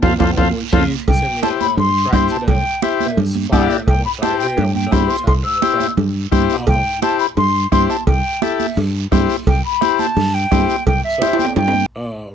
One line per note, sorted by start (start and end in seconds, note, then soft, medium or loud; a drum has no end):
0.02 0.16 F2 loud
0.02 0.14 F4 medium
0.02 0.14 A4 medium
0.02 0.14 C5 medium
0.02 0.14 F5 loud
0.02 bombo low medium
0.02 high conga loud
0.02 high timbale loud
0.02 long guiro medium
0.19 0.33 F2 medium
0.19 0.31 F4 medium
0.19 0.31 A4 loud
0.19 0.31 C5 medium
0.19 0.32 F5 medium
0.19 bombo low medium
0.19 high conga loud
0.19 high timbale loud
0.19 long guiro loud
0.37 0.51 F2 medium
0.37 0.49 F4 medium
0.37 0.48 A4 medium
0.37 0.49 C5 loud
0.37 0.49 F5 medium
0.37 bombo low medium
0.37 high conga medium
0.37 high timbale medium
0.37 long guiro medium
0.72 0.86 F2 medium
0.72 0.84 F4 loud
0.72 0.84 A4 medium
0.72 0.84 C5 medium
0.72 0.84 F5 medium
0.72 bombo low medium
0.72 high conga medium
0.72 high timbale medium
1.08 1.22 C2 loud
1.08 1.40 G5 medium
1.08 bombo low medium
1.08 cowbell medium
1.08 high conga soft
1.08 low conga medium
1.08 long guiro medium
1.42 1.67 E4 medium
1.42 1.67 G4 medium
1.42 1.67 C5 medium
1.42 1.49 A5 medium
1.42 bombo rim medium
1.42 high conga loud
1.42 short guiro medium
1.60 1.77 B5 loud
1.60 high conga medium
1.60 short guiro medium
1.77 2.05 G2 medium
1.77 2.11 C6 loud
1.77 cowbell medium
1.77 high conga soft
1.77 low conga medium
1.77 long guiro medium
2.12 2.27 G2 loud
2.12 2.37 E4 medium
2.12 2.37 G4 medium
2.12 2.37 C5 medium
2.12 2.29 C6 loud
2.12 bombo low medium
2.12 bombo rim medium
2.12 high conga medium
2.12 short guiro medium
2.30 2.47 A5 medium
2.30 short guiro medium
2.48 2.62 C2 medium
2.48 2.84 G5 loud
2.48 bombo low medium
2.48 cowbell loud
2.48 high conga soft
2.48 low conga medium
2.48 long guiro medium
2.82 3.07 E4 medium
2.82 3.07 G4 medium
2.82 3.07 C5 medium
2.82 3.17 E5 medium
2.82 bombo rim medium
2.82 high conga loud
2.82 short guiro medium
3.00 high conga medium
3.00 short guiro medium
3.17 3.45 G2 medium
3.17 cowbell medium
3.17 high conga soft
3.17 low conga medium
3.17 long guiro medium
3.35 high conga medium
3.52 3.66 G2 medium
3.52 3.77 E4 medium
3.52 3.77 G4 medium
3.52 3.77 D5 loud
3.52 bombo low medium
3.52 bombo rim medium
3.52 high conga medium
3.52 low timbale medium
3.52 short guiro medium
3.70 bombo rim medium
3.70 short guiro medium
3.87 4.01 C2 loud
3.87 4.04 G5 medium
3.87 bombo low medium
3.87 cowbell loud
3.87 high conga soft
3.87 long guiro medium
4.05 4.11 B5 medium
4.22 4.47 E4 medium
4.22 4.47 G4 medium
4.22 4.47 C5 medium
4.22 4.39 A5 medium
4.22 bombo rim medium
4.22 high conga medium
4.22 short guiro medium
4.40 4.72 G5 medium
4.40 short guiro medium
4.57 4.86 G2 loud
4.57 cowbell medium
4.57 high conga soft
4.57 low conga medium
4.57 long guiro medium
4.75 4.93 G5 medium
4.75 high conga medium
4.91 5.06 G2 loud
4.91 5.16 E4 medium
4.91 5.17 G4 medium
4.91 5.17 C5 medium
4.91 5.11 B5 medium
4.91 bombo low medium
4.91 bombo rim medium
4.91 high conga medium
4.91 low timbale medium
4.91 short guiro medium
5.09 5.27 C6 medium
5.09 short guiro medium
5.27 5.41 C2 loud
5.27 5.33 C6 medium
5.27 bombo low medium
5.27 cowbell loud
5.27 high conga soft
5.27 long guiro medium
5.44 5.93 E6 loud
5.62 5.87 E4 medium
5.62 5.87 G4 medium
5.62 5.87 C5 medium
5.62 bombo rim medium
5.62 high conga medium
5.62 short guiro medium
5.80 high conga medium
5.80 short guiro medium
5.97 6.25 G2 medium
5.97 cowbell medium
5.97 high conga soft
5.97 low conga medium
5.97 long guiro medium
6.32 6.46 G2 loud
6.32 6.56 E4 medium
6.32 6.57 G4 medium
6.32 6.57 C5 loud
6.32 bombo low medium
6.32 bombo rim medium
6.32 high conga medium
6.32 short guiro medium
6.50 short guiro medium
6.67 6.81 C2 loud
6.67 7.00 G5 loud
6.67 bombo low medium
6.67 cowbell loud
6.67 high conga soft
6.67 long guiro medium
7.02 7.27 E4 medium
7.02 7.27 G4 medium
7.02 7.27 C5 medium
7.02 7.19 A5 loud
7.02 bombo rim medium
7.02 high conga medium
7.02 short guiro medium
7.19 7.26 B5 medium
7.19 short guiro medium
7.37 7.65 G2 loud
7.37 7.70 C6 loud
7.37 cowbell medium
7.37 high conga soft
7.37 low conga medium
7.37 long guiro medium
7.72 7.86 G2 loud
7.72 7.96 E4 medium
7.72 7.97 G4 medium
7.72 7.97 C5 medium
7.72 7.88 C6 loud
7.72 bombo low medium
7.72 bombo rim medium
7.72 high conga medium
7.72 short guiro medium
7.90 8.06 A5 medium
7.90 bombo rim medium
7.90 short guiro medium
8.07 8.21 C2 loud
8.07 8.44 G5 medium
8.07 bombo low medium
8.07 cowbell loud
8.07 high conga soft
8.07 low conga medium
8.07 long guiro medium
8.42 8.66 E4 medium
8.42 8.67 G4 medium
8.42 8.67 A4 medium
8.42 8.77 E5 medium
8.42 bombo rim medium
8.42 high conga loud
8.42 short guiro medium
8.60 high conga medium
8.60 short guiro medium
8.77 9.05 G2 loud
8.77 cowbell medium
8.77 high conga soft
8.77 low conga medium
8.77 long guiro medium
9.12 9.26 G2 loud
9.12 9.36 E4 medium
9.12 9.36 G4 medium
9.12 9.37 C5 medium
9.12 bombo low medium
9.12 bombo rim medium
9.12 high conga medium
9.12 low conga medium
9.12 low timbale medium
9.12 short guiro medium
9.30 short guiro medium
9.47 9.61 C2 loud
9.47 9.64 G5 medium
9.47 bombo low medium
9.47 cowbell loud
9.47 high conga soft
9.47 low conga medium
9.47 long guiro medium
9.65 10.01 B5 loud
9.81 10.06 E4 medium
9.81 10.07 G4 medium
9.81 10.07 C5 medium
9.81 bombo rim medium
9.81 high conga medium
9.81 short guiro medium
9.99 10.36 A5 loud
9.99 high conga medium
9.99 short guiro medium
10.17 10.45 G2 loud
10.17 cowbell medium
10.17 high conga soft
10.17 low conga medium
10.17 long guiro medium
10.34 10.86 G5 medium
10.51 10.66 G2 loud
10.51 10.76 E4 medium
10.51 10.76 G4 medium
10.51 10.76 C5 medium
10.51 bombo low medium
10.51 bombo rim medium
10.51 high conga medium
10.51 low conga medium
10.51 low timbale medium
10.51 short guiro medium
10.69 short guiro medium
10.87 11.01 C2 loud
10.87 11.03 G5 loud
10.87 bombo low medium
10.87 cowbell loud
10.87 high conga soft
10.87 low conga medium
10.87 long guiro medium
11.04 11.37 E5 medium
11.22 11.46 E4 medium
11.22 11.46 G4 medium
11.22 11.46 C5 medium
11.22 bombo rim medium
11.22 high conga loud
11.22 high timbale medium
11.22 short guiro medium
11.33 high timbale medium
11.39 11.56 G5 medium
11.39 high conga medium
11.39 short guiro medium
11.45 low timbale medium
11.56 11.84 G2 loud
11.56 11.86 G5 loud
11.56 cowbell medium
11.56 high conga soft
11.56 low conga medium
11.56 high timbale medium
11.56 long guiro medium
11.68 low timbale medium
11.74 high conga medium